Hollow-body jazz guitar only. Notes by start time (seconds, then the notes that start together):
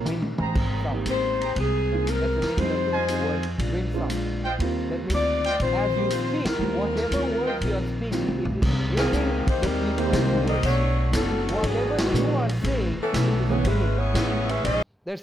0.04 D#3 A#3 C#4 G4
0.54 G#3 C4 G4 A#4
1.05 G#3 C4 G4 A#4
1.57 G#3 C4 G4 A#4
2.06 G#3 C4 G4 A#4
2.58 F3 C4 D#4 G#4
3.08 F3 C4 D#4 G#4
3.57 A#2 G#3 D4
3.61 F4
4.09 A#2 G#3 D4 F4
4.60 D#3 G3 C4 F4
5.10 D#3 G3 C4 F4
5.60 D#3 G3 C4 F4
6.11 D#3 G3 C4 F4
6.59 D#3 G3 C4 F4
7.11 D#3 G3 C4 F4
7.61 D#3 G3 C4 F4
8.11 D#3 G3 C4 F4
8.61 G#3 C4 G4 A#4
9.13 G#3 C4 G4 A#4
9.62 G#3 C4 G4
9.67 A#4
10.11 G#3 C4 G4 A#4
10.62 B3 D4 A4 C#5
11.11 B3 D4 A4 C#5
11.61 E3 D4 G#4 C#5
12.12 E3 D4 G#4 C#5
12.61 A3 C#4 G#4 B4
13.12 A3 C#4 G#4 B4
13.63 A3 C#4 G#4 B4
14.13 A3 C#4 G#4 B4
14.62 A#2 G#3 C#4 D#4